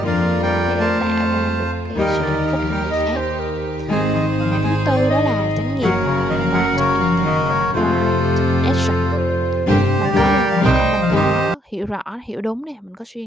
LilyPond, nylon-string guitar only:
\new Staff \with { instrumentName = "Nylon-string guitar" } { \time 4/4 \key f \mixolydian \tempo 4 = 125 <f bes d' f'>2 r2 | <ees bes ees' g'>1 | <ees aes c' ees' aes'>1 | <des ges bes des' ges'>1 |
<c f a c' f'>1 | \key g \minor <d g bes d' g'>8 r8 <d g bes d' g'>8 r8 <c ees g c' g'>8 r8 <c ees g c' g'>8 r8 | }